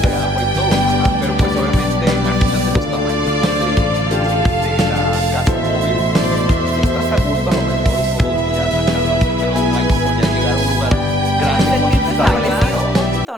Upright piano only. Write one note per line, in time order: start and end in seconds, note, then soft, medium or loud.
0.04 1.02 G2 medium
0.04 0.55 G3 medium
0.04 0.55 B3 medium
0.04 0.55 D4 medium
0.04 0.55 B4 medium
0.72 1.23 G3 medium
0.72 1.23 B3 medium
0.72 1.23 D4 medium
0.72 1.23 B4 medium
1.40 1.91 G3 medium
1.40 1.91 B3 medium
1.40 1.91 D4 medium
1.40 1.91 D5 medium
2.07 2.58 G3 medium
2.07 2.59 B3 medium
2.07 2.59 D4 medium
2.07 2.59 B4 medium
2.75 3.73 D3 medium
2.75 3.26 A3 medium
2.75 3.27 D4 medium
2.75 3.27 F4 medium
2.75 3.27 D5 loud
3.43 3.95 A3 medium
3.43 3.94 D4 medium
3.43 3.95 F4 medium
3.43 3.95 C5 medium
4.11 4.62 A3 medium
4.11 4.62 D4 medium
4.11 4.62 F4 medium
4.11 4.63 G4 medium
4.79 5.30 A3 medium
4.79 5.30 D4 medium
4.79 5.30 F4 medium
4.79 5.31 F5 medium
5.47 6.45 A2 medium
5.47 5.98 B2 medium
5.47 5.99 E4 medium
5.47 5.99 A4 medium
5.47 5.99 C5 medium
6.15 6.66 B2 medium
6.15 6.66 E4 medium
6.15 6.67 A4 medium
6.15 6.67 C5 medium
6.83 7.34 B2 medium
6.83 7.35 E4 medium
6.83 7.35 A4 medium
6.83 7.35 C5 medium
7.51 8.02 B2 medium
7.51 8.03 E4 medium
7.51 8.03 A4 medium
7.51 8.03 C5 medium
8.18 9.17 E3 medium
8.18 8.70 B3 medium
8.18 8.70 E4 medium
8.18 8.70 G#4 medium
8.18 8.70 E5 loud
8.87 9.38 B3 medium
8.87 9.38 E4 medium
8.87 9.38 G#4 medium
8.87 9.39 E5 medium
9.55 10.06 B3 medium
9.55 10.06 E4 medium
9.55 10.07 G#4 medium
9.55 10.07 E5 medium
10.23 10.74 B3 medium
10.23 10.74 E4 medium
10.23 10.74 G#4 medium
10.23 10.75 E5 medium
10.91 11.89 G2 medium
10.91 11.42 B3 medium
10.91 11.43 D4 medium
10.91 11.43 G4 medium
10.91 11.43 D5 loud
11.59 12.10 B3 medium
11.59 12.10 D4 medium
11.59 12.10 G4 medium
11.59 12.11 D5 medium
12.27 12.34 A#3 medium
12.27 12.78 D4 medium
12.27 12.78 G4 medium
12.27 12.79 D5 medium
12.34 12.82 B3 medium
12.95 13.25 B3 medium
12.95 13.25 D4 medium
12.95 13.25 G4 medium
12.95 13.25 D5 medium